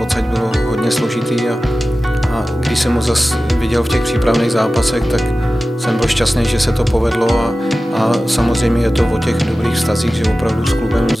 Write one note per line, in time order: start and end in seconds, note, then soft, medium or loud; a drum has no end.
0.00 0.16 B2 medium
0.00 0.17 E4 medium
0.00 0.77 F#4 medium
0.10 0.33 B1 loud
0.10 1.38 B3 loud
0.10 kick loud
0.10 closed hi-hat medium
0.35 1.61 B2 medium
0.35 closed hi-hat soft
0.51 3.86 D4 medium
0.51 3.87 F#4 medium
0.51 3.87 A4 medium
0.51 kick loud
0.51 closed hi-hat medium
0.56 3.88 B4 medium
0.78 2.04 F#4 loud
0.96 2.22 E4 medium
0.96 snare loud
0.96 closed hi-hat medium
1.21 snare soft
1.38 2.65 B3 loud
1.38 closed hi-hat medium
1.62 2.23 A1 medium
1.62 2.88 B2 medium
1.62 snare soft
1.81 closed hi-hat medium
2.04 3.31 F#4 loud
2.23 3.88 D2 medium
2.23 3.49 E4 medium
2.23 kick loud
2.23 closed hi-hat medium
2.47 closed hi-hat soft
2.65 3.91 B3 loud
2.65 snare loud
2.65 closed hi-hat medium
2.89 4.15 B2 medium
3.07 closed hi-hat medium
3.31 4.57 F#4 loud
3.31 snare soft
3.50 4.76 E4 medium
3.50 kick loud
3.50 closed hi-hat medium
3.74 closed hi-hat soft
3.90 5.18 B3 loud
3.90 6.84 D4 medium
3.90 6.85 F#4 medium
3.90 6.85 A4 medium
3.90 kick medium
3.90 closed hi-hat medium
3.94 6.86 B4 medium
4.16 5.41 B2 medium
4.16 kick medium
4.34 snare loud
4.34 closed hi-hat medium
4.58 5.83 F#4 loud
4.76 6.02 E4 medium
4.76 kick loud
4.76 closed hi-hat medium
5.01 5.57 A1 loud
5.01 snare soft
5.18 6.44 B3 loud
5.18 closed hi-hat medium
5.42 6.68 B2 medium
5.61 closed hi-hat medium
5.84 7.10 F#4 loud
5.84 snare soft
6.02 6.83 F#1 medium
6.02 7.29 E4 medium
6.02 snare loud
6.02 closed hi-hat medium
6.44 7.71 B3 medium
6.44 closed hi-hat medium
6.69 6.92 B2 medium
6.87 7.08 C#2 loud
6.87 kick loud
6.87 closed hi-hat medium
7.11 8.38 F#4 loud
7.11 closed hi-hat soft
7.26 10.63 G3 medium
7.26 10.61 C#4 medium
7.26 10.62 E4 medium
7.26 8.55 E4 medium
7.26 kick medium
7.26 closed hi-hat medium
7.31 10.64 B4 medium
7.71 8.98 B3 loud
7.71 snare loud
7.71 closed hi-hat medium
7.96 9.21 B2 medium
7.96 snare soft
8.14 closed hi-hat medium
8.38 8.98 B1 loud
8.38 9.64 F#4 loud
8.38 snare soft
8.55 9.83 E4 medium
8.55 closed hi-hat medium
8.97 10.64 E2 medium
8.97 10.25 B3 loud
8.97 kick loud
8.97 closed hi-hat medium
9.22 10.48 B2 medium
9.22 closed hi-hat soft
9.40 snare loud
9.40 closed hi-hat medium
9.64 10.91 F#4 loud
9.81 11.09 E4 medium
9.81 closed hi-hat medium
10.08 snare soft
10.24 11.15 B3 loud
10.24 kick loud
10.24 closed hi-hat medium
10.49 11.15 B2 medium
10.49 closed hi-hat soft
10.64 11.15 C#4 medium
10.64 11.15 E4 medium
10.64 11.15 G4 medium
10.64 kick loud
10.64 closed hi-hat medium
10.69 11.15 B4 medium
10.91 11.15 F#4 loud
10.91 kick medium
11.09 11.15 E4 medium
11.09 snare loud
11.09 closed hi-hat medium